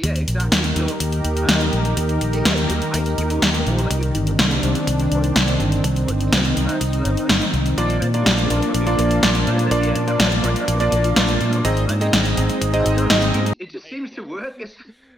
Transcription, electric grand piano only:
X:1
M:4/4
L:1/16
Q:1/4=124
K:Eb
V:1 name="Electric grand piano"
z16 | z16 | z16 | z16 |
[B,DFd] z2 [B,DFd]3 [B,DFd]3 [B,DFd]3 [B,DFd]4 | [B,DFd] z2 [B,DFd]3 [B,DFd]3 [B,DFd]3 [B,DFd]4 | [CEAe] z2 [CEAe]3 [CEAe]3 [CEAe]3 [CEAe]4 |]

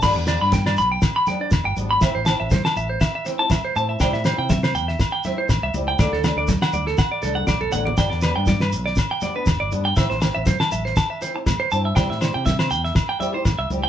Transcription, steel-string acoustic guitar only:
X:1
M:4/4
L:1/16
Q:"Swing 16ths" 1/4=121
K:G
V:1 name="Steel-string acoustic guitar"
[G,B,D] z [G,B,D] [B,D] z6 [G,B,D] D z2 [G,B,D] z | [E,CE] z [E,CE] C z6 [E,CE] [CE] z2 [E,CE] z | [G,CE] z [G,CE] [CE] z6 [CE] [CE] z2 [G,CE] z | [F,A,D] z [F,A,D] [A,D] z6 [F,A,D] [A,D] z2 [F,A,D] z |
[G,B,D] z [G,B,D] [B,D] z6 [G,B,D] [B,D] z2 [G,B,D] z | [E,CE] z [E,CE] C z6 [E,CE] [CE] z2 [E,CE] z | [G,CEG] z [G,CEG] [CEG] z6 [G,CEG] [EG] z2 [G,CEG] z |]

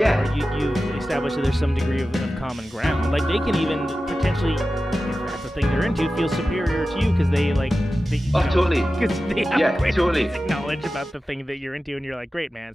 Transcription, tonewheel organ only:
X:1
M:4/4
L:1/8
Q:"Swing 16ths" 1/4=86
K:Ebm
V:1 name="Tonewheel organ"
[CGB] [CGB]3 z4 | [DFG] [DFG]3 [CGB]3 z | [C=DA] [CDA]3 z4 | [G,DF] [G,DF]3 z4 |]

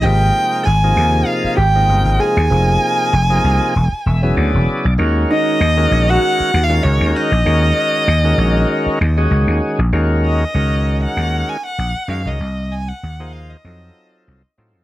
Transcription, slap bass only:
X:1
M:4/4
L:1/16
Q:"Swing 16ths" 1/4=97
K:Ebdor
V:1 name="Slap bass" clef=bass
A,,,2 z2 A,,,2 E,,2 z2 A,,,2 =G,,, A,,, z E,, | F,,,2 z2 F,,,2 C,, z =E,,, z E,,,2 =D,, E,,, z =B,,, | E,,2 z2 E,,2 B,,,2 z2 E,,2 D,, E,, z B,,, | E,,2 z2 E,,2 B,,,2 z2 E,,2 D,, E,, z B,,, |
E,,4 D,,4 E,,2 z2 B,,, z G,, D,, | C,,4 E,,4 F,,2 z2 C,, z =A,, F,, |]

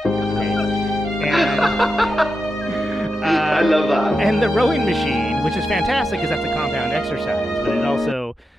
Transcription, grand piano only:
X:1
M:4/4
L:1/8
Q:1/4=59
K:Ab
V:1 name="Grand piano"
[A,EGc]4 z3 [A,EGc] | [B,EAd]4 z3 [B,EAd] |]
V:2 name="Grand piano" clef=bass
[A,,,A,,]8 | [E,,E,]8 |]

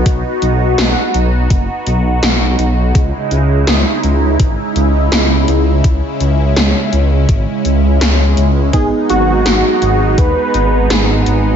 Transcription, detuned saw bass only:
X:1
M:4/4
L:1/8
Q:1/4=83
K:C#dor
V:1 name="Detuned saw bass" clef=bass
B,,, B,,, B,,, B,,, F,,, B,,, B,,, B,,, | C,, C,, C,, C,, G,,, C,, C,, C,, | C,, C,, C,, C,, G,,, C,, C,, C,, | G,,, G,,, G,,, G,,, D,, G,,, G,,, G,,, |]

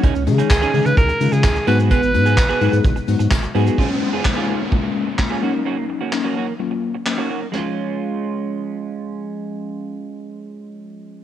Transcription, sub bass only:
X:1
M:4/4
L:1/16
Q:1/4=128
K:Dbmix
V:1 name="Sub bass" clef=bass
D,, D,, D,2 D,,2 D, D, D,,2 D, D, D,,2 A,,2- | A,, A,,, A,,2 A,,,2 A,, A,, A,,,2 A,, A,, A,,,2 A,,2 | z16 | z16 |
z16 | z16 |]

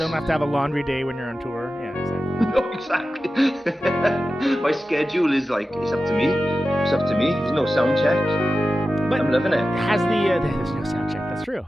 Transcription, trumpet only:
X:1
M:3/4
L:1/8
Q:1/4=95
K:Db
V:1 name="Trumpet"
d z4 z | d z4 z | d z4 z | e4 e2 |
e4 e2 | d2 d2 g2 |]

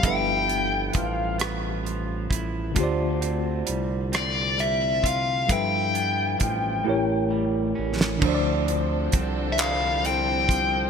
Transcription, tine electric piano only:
X:1
M:6/8
L:1/8
Q:3/8=44
K:Ddor
V:1 name="Tine electric piano"
[F,G,ABe]6 | [D,A,FGcd]6 | [F,G,ABe]3 [A,EG_B^c]3 | [K:Dm] [D,F,Dcd]6 |]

